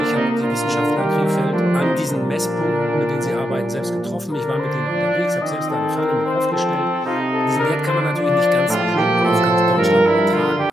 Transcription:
Already playing: trombone A#3, trumpet D4 A#4
0.15 euphonium C3, trumpet D#4
0.41 euphonium A#2, trombone D4, trumpet F4 A#4
0.69 euphonium D3
0.97 euphonium D#3, trombone G3, trumpet G4
1.24 trumpet C4
1.52 euphonium F3, trombone A3, trumpet D4 C5
1.58 trumpet D5
1.66 trumpet C5
1.79 euphonium C3, trumpet D#4
2.07 euphonium A#2, trombone G3, trumpet D4 A#4
2.36 trombone F3
2.65 trombone D3
2.93 trombone D#3
3.21 trombone F3
3.49 trombone G3
3.77 trombone F3
4.04 trombone G3
4.32 trombone D3, trumpet D4 A#4
4.60 trumpet C5
4.87 trombone F3, trumpet D5
5.15 trombone F3
5.42 trombone D#3, trumpet C4 D#5
5.70 trumpet A4
5.97 trumpet A#4
6.25 trumpet C5
6.51 trombone F3, trumpet C4 A4
6.77 trombone F3
7.05 trombone C3, trumpet D#4 F4
7.33 trumpet A4
7.59 trombone D3, trumpet D4 A#4
7.86 trumpet C5
8.14 trombone F3, trumpet D4 D5
8.68 euphonium A2, trombone F3, trumpet F4 A4
8.75 trumpet G4
8.82 trumpet A4
8.96 euphonium A#2, trumpet G4
9.22 euphonium A2, trumpet A4 C5
9.49 trumpet C5
9.77 euphonium G2, trumpet A#4
10.05 euphonium G2, trumpet E4
10.31 euphonium D3, trumpet F4
10.58 euphonium D3, trumpet G4

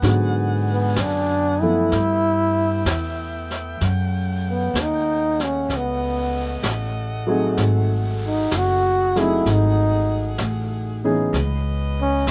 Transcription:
Already playing: saxophone section B3 F#5
0.02 upright bass G#2, grand piano D3 F#3 G#3 B3 F#4, saxophone section D5 G#5, brush sweep, snare
0.73 trombone B3
0.96 upright bass F#2, snare, hi-hat pedal
1.02 trombone D4
1.61 grand piano F3 A3 B3 E4 A4, trombone E4
1.90 upright bass G2, saxophone section A3 E5 G5, brush sweep, snare
2.85 upright bass E2, snare, hi-hat pedal
3.50 snare
3.81 upright bass F#2, saxophone section C#3 F#5, brush sweep, snare
4.50 trombone B3
4.74 upright bass D#2, snare, hi-hat pedal
4.81 trombone D#4
5.40 trombone C#4, snare
5.68 upright bass C#2, saxophone section D#5, brush sweep, snare
5.77 trombone B3
6.62 upright bass A1, snare, hi-hat pedal
7.27 grand piano F#3 A3 C4 D#4 G#4
7.57 upright bass G#1, saxophone section G#4, brush sweep, snare
8.27 trombone D#4
8.51 upright bass F#1, snare, hi-hat pedal
8.57 trombone F#4
9.16 grand piano F#3 A3 C4 D#4 G#4, snare
9.20 trombone E4
9.45 upright bass G#1, brush sweep, snare
9.53 trombone D#4
10.38 upright bass A1, snare, hi-hat pedal
11.04 grand piano E3 B3 C#4 D#4 G#4
11.33 upright bass C#2, saxophone section B3 C#4 B4 D#5, brush sweep, snare
12.01 trombone C#4
12.27 upright bass D#2, snare, hi-hat pedal

